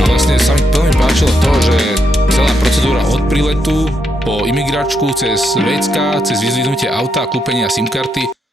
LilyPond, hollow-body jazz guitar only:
\new Staff \with { instrumentName = "Hollow-body jazz guitar" } { \time 4/4 \key g \minor \tempo 4 = 173 <g c' ees' bes'>2~ <g c' ees' bes'>8 <g c' ees' bes'>4. | <g c' ees' bes'>2~ <g c' ees' bes'>8 <g c' ees' bes'>4. | <g d' f' bes'>1~ | <g d' f' bes'>1 |
<g d' f' bes'>1~ | <g d' f' bes'>1 | }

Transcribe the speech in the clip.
a vlastne sa mi veľmi páčilo to, že celá procedúra od príletu po imigračku cez vecka, cez vyzviznutie auta, kúpenie a SIM karty